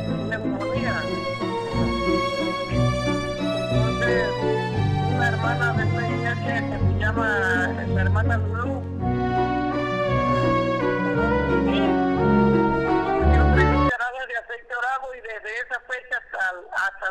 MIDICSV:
0, 0, Header, 1, 10, 480
1, 0, Start_track
1, 0, Key_signature, 2, "minor"
1, 0, Tempo, 329308
1, 1098, Time_signature, 3, 2, 24, 8
1, 4449, Tempo, 336889
1, 8769, Tempo, 362538
1, 15009, Tempo, 344828
1, 19321, End_track
2, 0, Start_track
2, 0, Title_t, "Violin section"
2, 0, Program_c, 0, 48
2, 0, Note_on_c, 0, 88, 69
2, 378, Note_off_c, 0, 88, 0
2, 880, Note_on_c, 0, 84, 73
2, 969, Note_off_c, 0, 84, 0
2, 1108, Note_on_c, 0, 85, 82
2, 2036, Note_off_c, 0, 85, 0
2, 2054, Note_on_c, 0, 82, 78
2, 2519, Note_off_c, 0, 82, 0
2, 2521, Note_on_c, 0, 85, 91
2, 3965, Note_off_c, 0, 85, 0
2, 3974, Note_on_c, 0, 86, 84
2, 4925, Note_off_c, 0, 86, 0
2, 4948, Note_on_c, 0, 88, 81
2, 5404, Note_off_c, 0, 88, 0
2, 5418, Note_on_c, 0, 86, 79
2, 5892, Note_off_c, 0, 86, 0
2, 5898, Note_on_c, 0, 83, 78
2, 6393, Note_off_c, 0, 83, 0
2, 6395, Note_on_c, 0, 81, 90
2, 6870, Note_off_c, 0, 81, 0
2, 6871, Note_on_c, 0, 79, 78
2, 8298, Note_on_c, 0, 77, 76
2, 8300, Note_off_c, 0, 79, 0
2, 9229, Note_off_c, 0, 77, 0
2, 9258, Note_on_c, 0, 73, 65
2, 9724, Note_on_c, 0, 70, 65
2, 9725, Note_off_c, 0, 73, 0
2, 12393, Note_off_c, 0, 70, 0
2, 13108, Note_on_c, 0, 83, 46
2, 13214, Note_off_c, 0, 83, 0
2, 13592, Note_on_c, 0, 83, 45
2, 13698, Note_off_c, 0, 83, 0
2, 14526, Note_on_c, 0, 83, 46
2, 14632, Note_off_c, 0, 83, 0
2, 15029, Note_on_c, 0, 83, 48
2, 15141, Note_off_c, 0, 83, 0
2, 15972, Note_on_c, 0, 82, 51
2, 16084, Note_off_c, 0, 82, 0
2, 16482, Note_on_c, 0, 82, 51
2, 16594, Note_off_c, 0, 82, 0
2, 17423, Note_on_c, 0, 82, 52
2, 17535, Note_off_c, 0, 82, 0
2, 17920, Note_on_c, 0, 82, 58
2, 18031, Note_off_c, 0, 82, 0
2, 18844, Note_on_c, 0, 83, 54
2, 18955, Note_off_c, 0, 83, 0
2, 19321, End_track
3, 0, Start_track
3, 0, Title_t, "Flute section"
3, 0, Program_c, 1, 73
3, 12625, Note_on_c, 1, 78, 62
3, 13537, Note_off_c, 1, 78, 0
3, 13591, Note_on_c, 1, 86, 65
3, 14046, Note_off_c, 1, 86, 0
3, 14068, Note_on_c, 1, 85, 70
3, 15015, Note_on_c, 1, 83, 64
3, 15017, Note_off_c, 1, 85, 0
3, 15484, Note_on_c, 1, 82, 66
3, 15487, Note_off_c, 1, 83, 0
3, 15712, Note_off_c, 1, 82, 0
3, 15722, Note_on_c, 1, 83, 65
3, 15968, Note_off_c, 1, 83, 0
3, 15979, Note_on_c, 1, 82, 67
3, 16221, Note_off_c, 1, 82, 0
3, 16223, Note_on_c, 1, 79, 66
3, 16470, Note_off_c, 1, 79, 0
3, 16478, Note_on_c, 1, 78, 63
3, 16942, Note_off_c, 1, 78, 0
3, 16952, Note_on_c, 1, 82, 75
3, 17642, Note_off_c, 1, 82, 0
3, 17659, Note_on_c, 1, 82, 78
3, 17900, Note_on_c, 1, 78, 70
3, 17903, Note_off_c, 1, 82, 0
3, 18144, Note_off_c, 1, 78, 0
3, 18144, Note_on_c, 1, 79, 68
3, 18367, Note_off_c, 1, 79, 0
3, 18373, Note_on_c, 1, 78, 74
3, 18829, Note_on_c, 1, 81, 82
3, 18835, Note_off_c, 1, 78, 0
3, 19080, Note_off_c, 1, 81, 0
3, 19082, Note_on_c, 1, 85, 80
3, 19321, Note_off_c, 1, 85, 0
3, 19321, End_track
4, 0, Start_track
4, 0, Title_t, "Trumpet"
4, 0, Program_c, 2, 56
4, 12627, Note_on_c, 2, 66, 74
4, 13594, Note_on_c, 2, 74, 84
4, 13614, Note_off_c, 2, 66, 0
4, 14057, Note_on_c, 2, 73, 85
4, 14077, Note_off_c, 2, 74, 0
4, 15013, Note_on_c, 2, 71, 75
4, 15034, Note_off_c, 2, 73, 0
4, 15491, Note_on_c, 2, 70, 84
4, 15512, Note_off_c, 2, 71, 0
4, 15716, Note_on_c, 2, 71, 79
4, 15737, Note_off_c, 2, 70, 0
4, 15956, Note_off_c, 2, 71, 0
4, 15964, Note_on_c, 2, 70, 74
4, 16079, Note_off_c, 2, 70, 0
4, 16223, Note_on_c, 2, 67, 75
4, 16467, Note_on_c, 2, 66, 76
4, 16488, Note_off_c, 2, 67, 0
4, 16937, Note_on_c, 2, 70, 83
4, 16958, Note_off_c, 2, 66, 0
4, 17652, Note_off_c, 2, 70, 0
4, 17660, Note_on_c, 2, 70, 78
4, 17909, Note_on_c, 2, 66, 88
4, 17930, Note_off_c, 2, 70, 0
4, 18142, Note_off_c, 2, 66, 0
4, 18150, Note_on_c, 2, 67, 79
4, 18374, Note_on_c, 2, 66, 87
4, 18395, Note_off_c, 2, 67, 0
4, 18828, Note_off_c, 2, 66, 0
4, 18837, Note_on_c, 2, 69, 92
4, 19086, Note_on_c, 2, 73, 88
4, 19107, Note_off_c, 2, 69, 0
4, 19321, Note_off_c, 2, 73, 0
4, 19321, End_track
5, 0, Start_track
5, 0, Title_t, "Violin section"
5, 0, Program_c, 3, 48
5, 0, Note_on_c, 3, 76, 61
5, 348, Note_off_c, 3, 76, 0
5, 869, Note_on_c, 3, 72, 65
5, 1082, Note_off_c, 3, 72, 0
5, 1094, Note_on_c, 3, 73, 74
5, 2048, Note_off_c, 3, 73, 0
5, 2061, Note_on_c, 3, 70, 70
5, 2514, Note_off_c, 3, 70, 0
5, 2524, Note_on_c, 3, 73, 79
5, 3966, Note_off_c, 3, 73, 0
5, 3976, Note_on_c, 3, 74, 77
5, 4926, Note_off_c, 3, 74, 0
5, 4942, Note_on_c, 3, 76, 71
5, 5401, Note_off_c, 3, 76, 0
5, 5410, Note_on_c, 3, 74, 73
5, 5888, Note_off_c, 3, 74, 0
5, 5893, Note_on_c, 3, 71, 72
5, 6385, Note_on_c, 3, 69, 79
5, 6390, Note_off_c, 3, 71, 0
5, 6856, Note_off_c, 3, 69, 0
5, 6871, Note_on_c, 3, 67, 64
5, 8291, Note_on_c, 3, 65, 61
5, 8300, Note_off_c, 3, 67, 0
5, 9244, Note_off_c, 3, 65, 0
5, 9246, Note_on_c, 3, 61, 59
5, 9714, Note_on_c, 3, 58, 57
5, 9718, Note_off_c, 3, 61, 0
5, 12388, Note_off_c, 3, 58, 0
5, 12621, Note_on_c, 3, 66, 70
5, 13535, Note_off_c, 3, 66, 0
5, 13587, Note_on_c, 3, 74, 67
5, 14047, Note_on_c, 3, 73, 71
5, 14054, Note_off_c, 3, 74, 0
5, 15006, Note_off_c, 3, 73, 0
5, 15011, Note_on_c, 3, 71, 68
5, 15486, Note_off_c, 3, 71, 0
5, 15488, Note_on_c, 3, 70, 69
5, 15714, Note_off_c, 3, 70, 0
5, 15718, Note_on_c, 3, 71, 63
5, 15965, Note_off_c, 3, 71, 0
5, 15967, Note_on_c, 3, 70, 67
5, 16220, Note_off_c, 3, 70, 0
5, 16237, Note_on_c, 3, 67, 62
5, 16477, Note_off_c, 3, 67, 0
5, 16478, Note_on_c, 3, 66, 69
5, 16942, Note_off_c, 3, 66, 0
5, 16953, Note_on_c, 3, 70, 75
5, 17641, Note_off_c, 3, 70, 0
5, 17658, Note_on_c, 3, 70, 70
5, 17897, Note_on_c, 3, 66, 73
5, 17903, Note_off_c, 3, 70, 0
5, 18131, Note_on_c, 3, 67, 66
5, 18143, Note_off_c, 3, 66, 0
5, 18225, Note_off_c, 3, 67, 0
5, 18382, Note_on_c, 3, 66, 71
5, 18831, Note_off_c, 3, 66, 0
5, 18854, Note_on_c, 3, 69, 73
5, 19092, Note_off_c, 3, 69, 0
5, 19092, Note_on_c, 3, 73, 80
5, 19321, Note_off_c, 3, 73, 0
5, 19321, End_track
6, 0, Start_track
6, 0, Title_t, "Harp"
6, 0, Program_c, 4, 46
6, 0, Note_on_c, 4, 45, 49
6, 0, Note_on_c, 4, 52, 41
6, 0, Note_on_c, 4, 64, 43
6, 127, Note_on_c, 4, 60, 40
6, 355, Note_off_c, 4, 64, 0
6, 373, Note_on_c, 4, 64, 45
6, 623, Note_on_c, 4, 72, 42
6, 848, Note_off_c, 4, 64, 0
6, 866, Note_on_c, 4, 64, 46
6, 1098, Note_on_c, 4, 46, 53
6, 1113, Note_off_c, 4, 45, 0
6, 1113, Note_off_c, 4, 52, 0
6, 1113, Note_off_c, 4, 60, 0
6, 1113, Note_off_c, 4, 72, 0
6, 1327, Note_on_c, 4, 58, 43
6, 1548, Note_off_c, 4, 64, 0
6, 1565, Note_on_c, 4, 64, 46
6, 1811, Note_on_c, 4, 66, 43
6, 2049, Note_on_c, 4, 73, 45
6, 2273, Note_off_c, 4, 66, 0
6, 2291, Note_on_c, 4, 66, 45
6, 2502, Note_off_c, 4, 46, 0
6, 2520, Note_on_c, 4, 46, 50
6, 2737, Note_off_c, 4, 58, 0
6, 2754, Note_on_c, 4, 58, 45
6, 2977, Note_off_c, 4, 64, 0
6, 2994, Note_on_c, 4, 64, 48
6, 3225, Note_off_c, 4, 66, 0
6, 3242, Note_on_c, 4, 66, 47
6, 3472, Note_off_c, 4, 73, 0
6, 3490, Note_on_c, 4, 73, 50
6, 3717, Note_off_c, 4, 66, 0
6, 3735, Note_on_c, 4, 66, 50
6, 3968, Note_on_c, 4, 47, 55
6, 3981, Note_off_c, 4, 64, 0
6, 3982, Note_off_c, 4, 46, 0
6, 3983, Note_off_c, 4, 73, 0
6, 3984, Note_off_c, 4, 58, 0
6, 4209, Note_on_c, 4, 54, 44
6, 4448, Note_on_c, 4, 62, 46
6, 4680, Note_off_c, 4, 66, 0
6, 4697, Note_on_c, 4, 66, 47
6, 4940, Note_on_c, 4, 71, 49
6, 5160, Note_off_c, 4, 66, 0
6, 5177, Note_on_c, 4, 66, 46
6, 5391, Note_off_c, 4, 47, 0
6, 5408, Note_on_c, 4, 47, 58
6, 5628, Note_off_c, 4, 54, 0
6, 5645, Note_on_c, 4, 54, 46
6, 5875, Note_off_c, 4, 62, 0
6, 5892, Note_on_c, 4, 62, 46
6, 6124, Note_off_c, 4, 66, 0
6, 6141, Note_on_c, 4, 66, 52
6, 6368, Note_off_c, 4, 71, 0
6, 6385, Note_on_c, 4, 71, 52
6, 6619, Note_off_c, 4, 66, 0
6, 6636, Note_on_c, 4, 66, 47
6, 6866, Note_on_c, 4, 43, 57
6, 6885, Note_off_c, 4, 47, 0
6, 6886, Note_off_c, 4, 54, 0
6, 6887, Note_off_c, 4, 66, 0
6, 7099, Note_on_c, 4, 50, 46
6, 7324, Note_off_c, 4, 62, 0
6, 7341, Note_on_c, 4, 62, 43
6, 7592, Note_on_c, 4, 67, 48
6, 7816, Note_off_c, 4, 71, 0
6, 7833, Note_on_c, 4, 71, 47
6, 8047, Note_off_c, 4, 67, 0
6, 8064, Note_on_c, 4, 67, 44
6, 8291, Note_on_c, 4, 44, 51
6, 8310, Note_off_c, 4, 67, 0
6, 8314, Note_off_c, 4, 62, 0
6, 8315, Note_off_c, 4, 43, 0
6, 8315, Note_off_c, 4, 50, 0
6, 8511, Note_on_c, 4, 56, 40
6, 8765, Note_on_c, 4, 61, 42
6, 8979, Note_off_c, 4, 71, 0
6, 8995, Note_on_c, 4, 71, 42
6, 9239, Note_on_c, 4, 73, 41
6, 9465, Note_off_c, 4, 71, 0
6, 9481, Note_on_c, 4, 71, 40
6, 9713, Note_on_c, 4, 42, 47
6, 9731, Note_off_c, 4, 56, 0
6, 9734, Note_off_c, 4, 44, 0
6, 9735, Note_off_c, 4, 71, 0
6, 9947, Note_on_c, 4, 49, 38
6, 10171, Note_off_c, 4, 61, 0
6, 10187, Note_on_c, 4, 61, 38
6, 10438, Note_on_c, 4, 70, 39
6, 10674, Note_off_c, 4, 73, 0
6, 10690, Note_on_c, 4, 73, 37
6, 10915, Note_off_c, 4, 70, 0
6, 10931, Note_on_c, 4, 70, 36
6, 11145, Note_off_c, 4, 42, 0
6, 11161, Note_on_c, 4, 42, 44
6, 11376, Note_off_c, 4, 49, 0
6, 11392, Note_on_c, 4, 49, 34
6, 11622, Note_off_c, 4, 61, 0
6, 11638, Note_on_c, 4, 61, 39
6, 11873, Note_off_c, 4, 70, 0
6, 11889, Note_on_c, 4, 70, 39
6, 12129, Note_off_c, 4, 73, 0
6, 12145, Note_on_c, 4, 73, 37
6, 12376, Note_off_c, 4, 70, 0
6, 12392, Note_on_c, 4, 70, 38
6, 12626, Note_on_c, 4, 47, 52
6, 12641, Note_off_c, 4, 42, 0
6, 12641, Note_off_c, 4, 49, 0
6, 12642, Note_off_c, 4, 61, 0
6, 12644, Note_off_c, 4, 70, 0
6, 12644, Note_off_c, 4, 73, 0
6, 12856, Note_on_c, 4, 62, 42
6, 13347, Note_on_c, 4, 74, 46
6, 13592, Note_on_c, 4, 66, 43
6, 13828, Note_on_c, 4, 54, 39
6, 14042, Note_off_c, 4, 47, 0
6, 14058, Note_on_c, 4, 47, 50
6, 14272, Note_off_c, 4, 62, 0
6, 14288, Note_on_c, 4, 62, 45
6, 14517, Note_off_c, 4, 66, 0
6, 14533, Note_on_c, 4, 66, 42
6, 14758, Note_off_c, 4, 74, 0
6, 14998, Note_off_c, 4, 66, 0
6, 15014, Note_on_c, 4, 66, 46
6, 15243, Note_off_c, 4, 54, 0
6, 15260, Note_on_c, 4, 54, 46
6, 15487, Note_on_c, 4, 49, 55
6, 15505, Note_off_c, 4, 47, 0
6, 15505, Note_off_c, 4, 62, 0
6, 15720, Note_on_c, 4, 64, 45
6, 15956, Note_off_c, 4, 66, 0
6, 15972, Note_on_c, 4, 66, 51
6, 16228, Note_on_c, 4, 76, 55
6, 16456, Note_off_c, 4, 66, 0
6, 16473, Note_on_c, 4, 66, 50
6, 16714, Note_on_c, 4, 61, 45
6, 16923, Note_off_c, 4, 49, 0
6, 16939, Note_on_c, 4, 49, 55
6, 17148, Note_off_c, 4, 64, 0
6, 17165, Note_on_c, 4, 64, 52
6, 17393, Note_off_c, 4, 66, 0
6, 17410, Note_on_c, 4, 66, 53
6, 17647, Note_off_c, 4, 76, 0
6, 17664, Note_on_c, 4, 76, 55
6, 17897, Note_off_c, 4, 66, 0
6, 17913, Note_on_c, 4, 66, 53
6, 18138, Note_off_c, 4, 61, 0
6, 18155, Note_on_c, 4, 61, 53
6, 18381, Note_on_c, 4, 50, 65
6, 18391, Note_off_c, 4, 64, 0
6, 18392, Note_off_c, 4, 49, 0
6, 18393, Note_off_c, 4, 76, 0
6, 18394, Note_off_c, 4, 61, 0
6, 18606, Note_on_c, 4, 62, 53
6, 18828, Note_off_c, 4, 66, 0
6, 18844, Note_on_c, 4, 66, 57
6, 19088, Note_on_c, 4, 74, 61
6, 19321, Note_off_c, 4, 50, 0
6, 19321, Note_off_c, 4, 54, 0
6, 19321, Note_off_c, 4, 62, 0
6, 19321, Note_off_c, 4, 66, 0
6, 19321, Note_off_c, 4, 74, 0
6, 19321, End_track
7, 0, Start_track
7, 0, Title_t, "Viola section"
7, 0, Program_c, 5, 48
7, 128, Note_on_c, 5, 52, 42
7, 129, Note_on_c, 5, 60, 43
7, 245, Note_off_c, 5, 52, 0
7, 245, Note_off_c, 5, 60, 0
7, 634, Note_on_c, 5, 52, 44
7, 634, Note_on_c, 5, 60, 48
7, 751, Note_off_c, 5, 52, 0
7, 751, Note_off_c, 5, 60, 0
7, 1561, Note_on_c, 5, 64, 43
7, 1565, Note_on_c, 5, 54, 47
7, 1677, Note_off_c, 5, 64, 0
7, 1681, Note_off_c, 5, 54, 0
7, 2057, Note_on_c, 5, 54, 49
7, 2058, Note_on_c, 5, 64, 50
7, 2174, Note_off_c, 5, 54, 0
7, 2174, Note_off_c, 5, 64, 0
7, 2999, Note_on_c, 5, 54, 48
7, 3001, Note_on_c, 5, 64, 49
7, 3116, Note_off_c, 5, 54, 0
7, 3118, Note_off_c, 5, 64, 0
7, 3495, Note_on_c, 5, 54, 50
7, 3500, Note_on_c, 5, 64, 48
7, 3612, Note_off_c, 5, 54, 0
7, 3617, Note_off_c, 5, 64, 0
7, 4456, Note_on_c, 5, 54, 49
7, 4459, Note_on_c, 5, 62, 52
7, 4570, Note_off_c, 5, 54, 0
7, 4573, Note_off_c, 5, 62, 0
7, 4945, Note_on_c, 5, 54, 47
7, 4947, Note_on_c, 5, 62, 51
7, 5059, Note_off_c, 5, 54, 0
7, 5061, Note_off_c, 5, 62, 0
7, 5883, Note_on_c, 5, 54, 48
7, 5884, Note_on_c, 5, 62, 46
7, 5997, Note_off_c, 5, 54, 0
7, 5998, Note_off_c, 5, 62, 0
7, 6386, Note_on_c, 5, 62, 50
7, 6387, Note_on_c, 5, 54, 50
7, 6500, Note_off_c, 5, 62, 0
7, 6501, Note_off_c, 5, 54, 0
7, 7350, Note_on_c, 5, 59, 45
7, 7350, Note_on_c, 5, 62, 46
7, 7463, Note_off_c, 5, 62, 0
7, 7464, Note_off_c, 5, 59, 0
7, 7845, Note_on_c, 5, 59, 46
7, 7845, Note_on_c, 5, 62, 49
7, 7959, Note_off_c, 5, 59, 0
7, 7959, Note_off_c, 5, 62, 0
7, 8772, Note_on_c, 5, 59, 44
7, 8775, Note_on_c, 5, 61, 43
7, 8877, Note_off_c, 5, 59, 0
7, 8881, Note_off_c, 5, 61, 0
7, 9254, Note_on_c, 5, 59, 44
7, 9255, Note_on_c, 5, 61, 43
7, 9360, Note_off_c, 5, 59, 0
7, 9361, Note_off_c, 5, 61, 0
7, 10193, Note_on_c, 5, 58, 41
7, 10195, Note_on_c, 5, 61, 41
7, 10299, Note_off_c, 5, 58, 0
7, 10301, Note_off_c, 5, 61, 0
7, 10701, Note_on_c, 5, 58, 39
7, 10702, Note_on_c, 5, 61, 43
7, 10807, Note_off_c, 5, 58, 0
7, 10808, Note_off_c, 5, 61, 0
7, 11640, Note_on_c, 5, 58, 41
7, 11643, Note_on_c, 5, 61, 40
7, 11746, Note_off_c, 5, 58, 0
7, 11749, Note_off_c, 5, 61, 0
7, 12150, Note_on_c, 5, 58, 39
7, 12151, Note_on_c, 5, 61, 38
7, 12256, Note_off_c, 5, 58, 0
7, 12257, Note_off_c, 5, 61, 0
7, 13100, Note_on_c, 5, 62, 43
7, 13102, Note_on_c, 5, 66, 45
7, 13206, Note_off_c, 5, 62, 0
7, 13208, Note_off_c, 5, 66, 0
7, 13599, Note_on_c, 5, 66, 48
7, 13600, Note_on_c, 5, 62, 48
7, 13705, Note_off_c, 5, 66, 0
7, 13706, Note_off_c, 5, 62, 0
7, 14521, Note_on_c, 5, 62, 45
7, 14524, Note_on_c, 5, 66, 45
7, 14627, Note_off_c, 5, 62, 0
7, 14629, Note_off_c, 5, 66, 0
7, 15016, Note_on_c, 5, 66, 45
7, 15019, Note_on_c, 5, 62, 48
7, 15127, Note_off_c, 5, 66, 0
7, 15130, Note_off_c, 5, 62, 0
7, 15975, Note_on_c, 5, 64, 48
7, 15977, Note_on_c, 5, 66, 49
7, 16087, Note_off_c, 5, 64, 0
7, 16089, Note_off_c, 5, 66, 0
7, 16472, Note_on_c, 5, 64, 49
7, 16475, Note_on_c, 5, 66, 49
7, 16583, Note_off_c, 5, 64, 0
7, 16586, Note_off_c, 5, 66, 0
7, 17408, Note_on_c, 5, 66, 53
7, 17412, Note_on_c, 5, 64, 55
7, 17519, Note_off_c, 5, 66, 0
7, 17523, Note_off_c, 5, 64, 0
7, 17915, Note_on_c, 5, 64, 57
7, 17915, Note_on_c, 5, 66, 56
7, 18026, Note_off_c, 5, 64, 0
7, 18026, Note_off_c, 5, 66, 0
7, 18842, Note_on_c, 5, 66, 55
7, 18843, Note_on_c, 5, 62, 55
7, 18954, Note_off_c, 5, 62, 0
7, 18954, Note_off_c, 5, 66, 0
7, 19321, End_track
8, 0, Start_track
8, 0, Title_t, "French horn section"
8, 0, Program_c, 6, 60
8, 129, Note_on_c, 6, 60, 44
8, 134, Note_on_c, 6, 52, 44
8, 308, Note_off_c, 6, 60, 0
8, 312, Note_off_c, 6, 52, 0
8, 629, Note_on_c, 6, 60, 45
8, 630, Note_on_c, 6, 52, 46
8, 799, Note_off_c, 6, 60, 0
8, 800, Note_off_c, 6, 52, 0
8, 1557, Note_on_c, 6, 64, 45
8, 1564, Note_on_c, 6, 54, 46
8, 1733, Note_off_c, 6, 64, 0
8, 1739, Note_off_c, 6, 54, 0
8, 2043, Note_on_c, 6, 64, 46
8, 2045, Note_on_c, 6, 54, 49
8, 2214, Note_off_c, 6, 64, 0
8, 2215, Note_off_c, 6, 54, 0
8, 2996, Note_on_c, 6, 54, 49
8, 3001, Note_on_c, 6, 64, 51
8, 3173, Note_off_c, 6, 54, 0
8, 3177, Note_off_c, 6, 64, 0
8, 3487, Note_on_c, 6, 54, 51
8, 3489, Note_on_c, 6, 64, 53
8, 3659, Note_off_c, 6, 54, 0
8, 3661, Note_off_c, 6, 64, 0
8, 4450, Note_on_c, 6, 62, 48
8, 4453, Note_on_c, 6, 54, 47
8, 4627, Note_off_c, 6, 62, 0
8, 4630, Note_off_c, 6, 54, 0
8, 4937, Note_on_c, 6, 54, 51
8, 4939, Note_on_c, 6, 62, 52
8, 5107, Note_off_c, 6, 54, 0
8, 5109, Note_off_c, 6, 62, 0
8, 5887, Note_on_c, 6, 54, 48
8, 5890, Note_on_c, 6, 62, 48
8, 6068, Note_off_c, 6, 54, 0
8, 6069, Note_off_c, 6, 62, 0
8, 6384, Note_on_c, 6, 54, 49
8, 6385, Note_on_c, 6, 62, 49
8, 6558, Note_off_c, 6, 54, 0
8, 6560, Note_off_c, 6, 62, 0
8, 7338, Note_on_c, 6, 59, 43
8, 7343, Note_on_c, 6, 62, 46
8, 7519, Note_off_c, 6, 59, 0
8, 7523, Note_off_c, 6, 62, 0
8, 7840, Note_on_c, 6, 62, 49
8, 7843, Note_on_c, 6, 59, 49
8, 8006, Note_off_c, 6, 62, 0
8, 8009, Note_off_c, 6, 59, 0
8, 8768, Note_on_c, 6, 61, 40
8, 8769, Note_on_c, 6, 59, 41
8, 8940, Note_off_c, 6, 61, 0
8, 8941, Note_off_c, 6, 59, 0
8, 9251, Note_on_c, 6, 61, 42
8, 9257, Note_on_c, 6, 59, 45
8, 9421, Note_off_c, 6, 61, 0
8, 9425, Note_off_c, 6, 59, 0
8, 10206, Note_on_c, 6, 58, 40
8, 10209, Note_on_c, 6, 61, 39
8, 10383, Note_off_c, 6, 58, 0
8, 10386, Note_off_c, 6, 61, 0
8, 10697, Note_on_c, 6, 61, 38
8, 10699, Note_on_c, 6, 58, 40
8, 10868, Note_off_c, 6, 61, 0
8, 10869, Note_off_c, 6, 58, 0
8, 11652, Note_on_c, 6, 58, 35
8, 11656, Note_on_c, 6, 61, 37
8, 11831, Note_off_c, 6, 58, 0
8, 11834, Note_off_c, 6, 61, 0
8, 12152, Note_on_c, 6, 58, 40
8, 12156, Note_on_c, 6, 61, 37
8, 12325, Note_off_c, 6, 58, 0
8, 12328, Note_off_c, 6, 61, 0
8, 13099, Note_on_c, 6, 62, 56
8, 13556, Note_off_c, 6, 62, 0
8, 13595, Note_on_c, 6, 66, 68
8, 14525, Note_on_c, 6, 64, 55
8, 14528, Note_off_c, 6, 66, 0
8, 15010, Note_off_c, 6, 64, 0
8, 15021, Note_on_c, 6, 62, 61
8, 15964, Note_on_c, 6, 61, 59
8, 15971, Note_off_c, 6, 62, 0
8, 16936, Note_off_c, 6, 61, 0
8, 16937, Note_on_c, 6, 66, 78
8, 17399, Note_off_c, 6, 66, 0
8, 17405, Note_on_c, 6, 64, 76
8, 18806, Note_off_c, 6, 64, 0
8, 18827, Note_on_c, 6, 62, 73
8, 19321, Note_off_c, 6, 62, 0
8, 19321, End_track
9, 0, Start_track
9, 0, Title_t, "Cello section"
9, 0, Program_c, 7, 48
9, 1098, Note_on_c, 7, 46, 65
9, 1465, Note_off_c, 7, 46, 0
9, 2523, Note_on_c, 7, 46, 67
9, 2894, Note_off_c, 7, 46, 0
9, 3964, Note_on_c, 7, 47, 68
9, 4344, Note_off_c, 7, 47, 0
9, 5411, Note_on_c, 7, 47, 71
9, 5785, Note_off_c, 7, 47, 0
9, 6860, Note_on_c, 7, 43, 69
9, 7237, Note_off_c, 7, 43, 0
9, 8299, Note_on_c, 7, 44, 63
9, 8667, Note_off_c, 7, 44, 0
9, 9724, Note_on_c, 7, 42, 58
9, 10096, Note_off_c, 7, 42, 0
9, 11166, Note_on_c, 7, 42, 54
9, 11538, Note_off_c, 7, 42, 0
9, 12630, Note_on_c, 7, 47, 54
9, 13019, Note_off_c, 7, 47, 0
9, 14060, Note_on_c, 7, 47, 61
9, 14446, Note_off_c, 7, 47, 0
9, 15486, Note_on_c, 7, 37, 61
9, 15881, Note_off_c, 7, 37, 0
9, 16939, Note_on_c, 7, 37, 70
9, 17326, Note_off_c, 7, 37, 0
9, 18374, Note_on_c, 7, 38, 72
9, 18755, Note_off_c, 7, 38, 0
9, 19321, End_track
10, 0, Start_track
10, 0, Title_t, "Double bass section"
10, 0, Program_c, 8, 48
10, 1092, Note_on_c, 8, 34, 64
10, 1462, Note_off_c, 8, 34, 0
10, 2515, Note_on_c, 8, 34, 67
10, 2890, Note_off_c, 8, 34, 0
10, 3965, Note_on_c, 8, 35, 73
10, 4344, Note_off_c, 8, 35, 0
10, 5408, Note_on_c, 8, 35, 75
10, 5783, Note_off_c, 8, 35, 0
10, 6861, Note_on_c, 8, 31, 71
10, 7238, Note_off_c, 8, 31, 0
10, 8285, Note_on_c, 8, 32, 60
10, 8659, Note_off_c, 8, 32, 0
10, 9711, Note_on_c, 8, 30, 62
10, 10089, Note_off_c, 8, 30, 0
10, 11154, Note_on_c, 8, 30, 55
10, 11531, Note_off_c, 8, 30, 0
10, 12622, Note_on_c, 8, 35, 61
10, 13014, Note_off_c, 8, 35, 0
10, 14056, Note_on_c, 8, 35, 63
10, 14444, Note_off_c, 8, 35, 0
10, 15490, Note_on_c, 8, 37, 64
10, 15883, Note_off_c, 8, 37, 0
10, 16933, Note_on_c, 8, 37, 69
10, 17323, Note_off_c, 8, 37, 0
10, 18370, Note_on_c, 8, 38, 72
10, 18753, Note_off_c, 8, 38, 0
10, 19321, End_track
0, 0, End_of_file